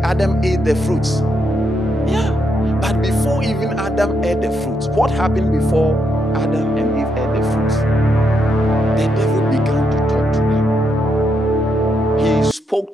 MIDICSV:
0, 0, Header, 1, 4, 480
1, 0, Start_track
1, 0, Key_signature, -1, "minor"
1, 0, Tempo, 500000
1, 12011, End_track
2, 0, Start_track
2, 0, Title_t, "Ambient pad"
2, 0, Program_c, 0, 92
2, 0, Note_on_c, 0, 62, 64
2, 0, Note_on_c, 0, 69, 72
2, 0, Note_on_c, 0, 76, 68
2, 0, Note_on_c, 0, 77, 66
2, 2965, Note_on_c, 0, 74, 74
2, 3256, Note_off_c, 0, 76, 0
2, 11570, Note_on_c, 0, 50, 69
2, 11928, Note_on_c, 0, 55, 60
2, 12011, Note_off_c, 0, 50, 0
2, 12011, Note_off_c, 0, 55, 0
2, 12011, Note_off_c, 0, 62, 0
2, 12011, Note_off_c, 0, 69, 0
2, 12011, Note_off_c, 0, 74, 0
2, 12011, Note_off_c, 0, 77, 0
2, 12011, End_track
3, 0, Start_track
3, 0, Title_t, "Synth texture"
3, 0, Program_c, 1, 99
3, 11593, Note_on_c, 1, 62, 77
3, 11603, Note_on_c, 1, 74, 71
3, 12011, Note_off_c, 1, 62, 0
3, 12011, Note_off_c, 1, 74, 0
3, 12011, End_track
4, 0, Start_track
4, 0, Title_t, "Synth drone"
4, 0, Program_c, 2, 95
4, 0, Note_on_c, 2, 38, 60
4, 0, Note_on_c, 2, 45, 62
4, 12011, Note_off_c, 2, 38, 0
4, 12011, Note_off_c, 2, 45, 0
4, 12011, End_track
0, 0, End_of_file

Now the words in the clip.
Adam eat the fruits? Yeah. But before even Adam ate the fruit, what happened before Adam and Eve ate the fruit? The devil began to talk to them. He spoke